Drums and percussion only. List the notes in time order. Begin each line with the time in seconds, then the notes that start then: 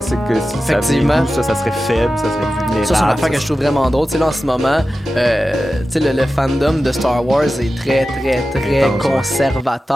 0.07 kick, closed hi-hat
0.34 closed hi-hat, tambourine
0.53 cross-stick, closed hi-hat
0.82 closed hi-hat, tambourine
1.01 kick, closed hi-hat
1.15 cross-stick
1.28 closed hi-hat, tambourine
1.48 cross-stick, closed hi-hat
1.76 closed hi-hat, tambourine
1.95 kick, closed hi-hat
2.24 closed hi-hat, tambourine
2.42 cross-stick, closed hi-hat
2.71 closed hi-hat, tambourine
2.90 kick, closed hi-hat
3.17 closed hi-hat, tambourine
3.37 cross-stick, closed hi-hat
3.64 closed hi-hat, tambourine
3.84 kick, closed hi-hat
4.12 closed hi-hat, tambourine
4.30 cross-stick, closed hi-hat
4.59 closed hi-hat, tambourine
4.78 kick, closed hi-hat
4.93 cross-stick
5.05 closed hi-hat, tambourine
5.25 cross-stick, closed hi-hat
5.53 open hi-hat, tambourine
5.72 kick, closed hi-hat
6.01 closed hi-hat, tambourine
6.19 cross-stick, closed hi-hat
6.48 closed hi-hat, tambourine
6.67 kick, snare
6.83 snare
6.94 tambourine
6.98 snare
7.30 snare
7.42 tambourine
7.46 snare
7.62 kick, crash
7.89 closed hi-hat, tambourine
8.08 cross-stick, closed hi-hat
8.36 closed hi-hat, tambourine
8.56 kick, closed hi-hat
8.82 closed hi-hat, tambourine
9.03 cross-stick, closed hi-hat
9.30 closed hi-hat, tambourine
9.50 kick, closed hi-hat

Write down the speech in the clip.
C'est que ça, vient d'où? Ça, ça serait faible, ça serait vulnérable. Ça, c'est une affaire que je trouve vraiment drôle. Tu sais, là, en ce moment, euh, tu sais, le, le fandom de Star Wars est très, très, très Intense, ouais.